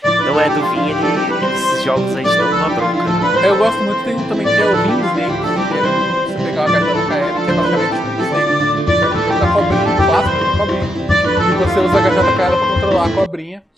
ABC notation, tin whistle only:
X:1
M:4/4
L:1/16
Q:"Swing" 1/4=217
K:Ddor
V:1 name="Tin whistle"
d'2 b2 a2 g2 f2 f2 g2 a2 | g2 b2 c'6 z6 | d'2 b2 a2 g2 f2 f2 a2 b2 | c'2 a2 c'6 z6 |
d'2 b2 a2 g2 f2 f2 g2 a2 | g2 b2 c'6 z6 | d'2 b2 a2 g2 f2 a2 c'2 b2 | a2 g4 a2 d'6 z2 |
d'3- d'/2 g/2 a2 g2 f2 f2 g2 a2 | g2 b2 c'6 z6 | d'2 b2 a2 g2 f2 f2 a2 b2 | c'2 a2 c'6 z6 |]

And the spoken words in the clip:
não é do Vim, ele, ele esses jogos aí te dão uma bronca, né? Eu gosto muito, tem um também que é o Vim Snake, que ele é muito bom pra você pegar o HJKL, que é basicamente um Snake, certo? O jogo da cobrinha, clássico jogo da cobrinha e você usa a HJKL para controlar a cobrinha.